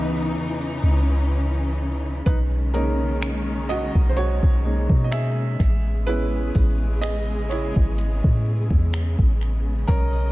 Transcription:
Already playing: C#2 C#3 E3 B3 D#4 G#4 B4
0.35 E2 C#4
0.83 C#2
2.26 B1 D#3 G#3 C#4 D#4 B4, kick, closed hi-hat
2.74 G#3 A#3 C#4 D#4 A#4, closed hi-hat
3.21 finger snap, closed hi-hat
3.69 F#4 D#5, closed hi-hat
3.95 B1, kick
4.09 C5
4.17 F#4 C#5, closed hi-hat
4.43 B1, kick
4.65 G#3 A#3 C#4 D#4
4.89 B2, kick
5.04 D#5
5.12 G#4 E5, finger snap, closed hi-hat
5.59 A1 C#3 G#3 B3 G#4, kick, closed hi-hat
6.07 G#3 B3 C#4 E4 B4, closed hi-hat
6.55 A1, kick, closed hi-hat
7.01 G#4 D#5, finger snap, closed hi-hat
7.50 E4 C#5, closed hi-hat
7.76 G#1, kick
7.98 closed hi-hat
8.24 A2, kick
8.71 E2, kick
8.93 finger snap, closed hi-hat
9.19 A1, kick
9.41 closed hi-hat
9.87 B1 G#3 C#4 A#4 D#5, kick, closed hi-hat

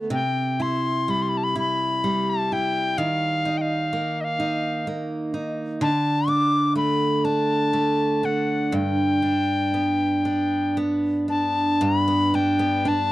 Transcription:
Already playing: A3 B3
0.10 C3 G5
0.60 E4 C6
1.08 G3 B5
1.22 C6
1.29 B5
1.37 A5
1.44 B5
1.56 E4 B5
2.04 G3
2.30 A5
2.52 E4 G5
2.98 D#3 F5
3.45 D#4
3.58 F5 G5
3.93 A#3
4.21 D#5 F5
4.40 D#4
4.87 A#3
5.34 D#4
5.81 D3 A5
6.28 D4 D6
6.75 A3 B5
7.25 D4 A5
7.73 A3
8.23 D4 F#5
8.72 G2 G5
9.22 D4
9.74 B3
10.25 D4
10.77 B3
11.28 D4 A5
11.81 G2 B5
12.08 B3
12.34 D4 G5
12.59 B3
12.85 D4 A5

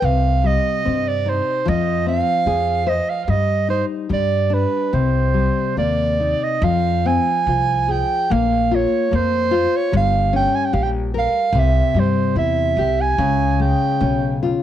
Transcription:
0.02 C2 C3 F5
0.44 G3 D#5
0.85 G2 C4
1.08 D5
1.26 D#4 C5
1.65 F2 F3 D#5
2.06 C4 F5
2.46 F2 G#4
2.87 C5 D#5
3.09 F5
3.24 G2 G3 F5
3.30 D#5
3.68 D#4 C5
4.09 G2 G3 D5
4.50 D4
4.54 B4
4.93 C2 C3 C5
5.34 G3
5.77 D#2 A#3 D5
6.20 D#4
6.43 D#5
6.62 F2 F3 F5
7.06 C4 G#5
7.47 C2 F4
7.88 G#4 G5
8.30 A#1 A#3 F5
8.71 F4 C#5
9.11 F2 A#3
9.15 C5
9.51 F4
9.76 C#5
9.92 G1 G3
9.96 F5
10.33 C#4 G5
10.55 G#5
10.65 G5
10.73 A#1 G4 F5
10.83 G5
11.14 A#4
11.18 F5
11.53 C2 C3
11.58 E5
11.94 G2 G3
11.99 C5
12.35 E2 E4 E5
12.77 C2 G4
13.01 G#5
13.18 C#2 C#3
13.60 G#3 G5
14.01 B1 C#4
14.43 F4

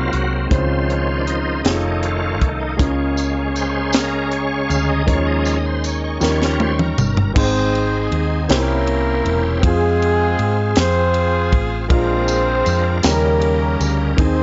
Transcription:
Already playing: C3 F#3 G#3 A#3 C4 D#4 F4 F#4 C5 D#5 C6
0.13 C2 F#4, closed hi-hat
0.32 C4
0.49 C#2 C#3 D#3 F3 G#3 C4 C#4 E4 C5 F5 C6, kick, closed hi-hat
0.58 F4
0.82 C4
0.89 C#4, closed hi-hat
1.19 D4
1.26 D#4, closed hi-hat
1.64 F1 D#3 A3 C#4 D#4 F4 G#4 D#5, snare, closed hi-hat
1.74 A4
2.03 F4, closed hi-hat
2.41 C2 C#4, kick, closed hi-hat
2.60 D#4
2.77 C#2 C#3 G#3 A#3 C#4 G#5 A#5, kick, closed hi-hat
2.81 F4 A#4
3.17 closed hi-hat, tambourine
3.56 C5, closed hi-hat, tambourine
3.93 A#4, snare, closed hi-hat, tambourine
4.31 C#5, closed hi-hat
4.69 D2 F5, closed hi-hat, tambourine
4.89 D#5
5.06 D#2 D#3 F3 G#3 A#3 C#4 D#4 A#4 C#5 D#5, kick, closed hi-hat
5.27 D#5
5.45 D#5, closed hi-hat, tambourine
5.66 C5
5.84 C#5, closed hi-hat, tambourine
6.04 C#5
6.20 D#2 D#3 F3 G3 A#3 C#4 D#4 A#4 G5 C#6, snare, tambourine
6.42 A#4, snare
6.60 C5, high tom
6.79 A#4, mid tom
6.98 G1, mid tom, tambourine
7.17 floor tom
7.34 G#1 G#2 C4 D#4 G#4 C5, kick, crash
7.38 D#4 G#4
7.75 ride
8.11 D#2, ride
8.48 C2 C3 A#3 C#4 D#4 E4 G4 A#4 C5, snare, ride
8.56 E4
8.87 ride
9.25 E1, ride
9.61 F2 C4 F4 G#4, kick, ride
9.65 G#3 C4 F4 G#4
10.02 ride
10.39 G#2, ride
10.76 F2 C4 F4 G#4 C5, snare, ride
11.14 ride
11.52 A1, kick, ride
11.88 A#1 A#2 G#3 A#3 D4 F4 A#4, kick, ride
11.93 C4 F4 G#4 C5
12.28 ride, tambourine
12.66 F2, ride, tambourine
13.03 D#2 C#3 G3 A#3 C#4 D#4 A4 A#4, snare, ride, tambourine
13.07 C#4 G4
13.12 A#4
13.41 ride
13.80 D2 A#3 A#4, ride, tambourine
14.17 D#2 D#3 C4 D#4 G#4, kick, ride
14.22 C4 D#4 G#4 C5

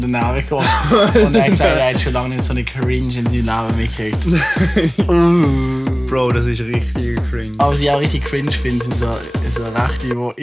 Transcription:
0.21 kick
0.65 kick
1.08 kick
1.52 kick
1.95 kick
2.39 kick
2.82 kick
3.26 kick
3.69 kick
4.13 kick
4.56 kick
5.00 kick
5.43 kick
5.87 kick
6.30 kick
6.74 kick
6.95 kick
7.17 kick
7.61 kick, snare, closed hi-hat
7.72 cross-stick, closed hi-hat
7.82 open hi-hat
7.93 cross-stick, closed hi-hat
8.04 kick, snare, closed hi-hat
8.15 closed hi-hat
8.26 cross-stick, open hi-hat
8.37 closed hi-hat
8.47 kick, cross-stick, snare, closed hi-hat
8.59 closed hi-hat
8.69 open hi-hat
8.80 cross-stick, closed hi-hat
8.91 kick, snare, closed hi-hat
9.02 cross-stick, closed hi-hat
9.13 open hi-hat
9.24 closed hi-hat
9.34 kick, cross-stick, snare, closed hi-hat
9.46 closed hi-hat
9.56 cross-stick, open hi-hat
9.67 closed hi-hat
9.78 kick, snare, closed hi-hat
9.89 cross-stick, closed hi-hat
10.00 open hi-hat

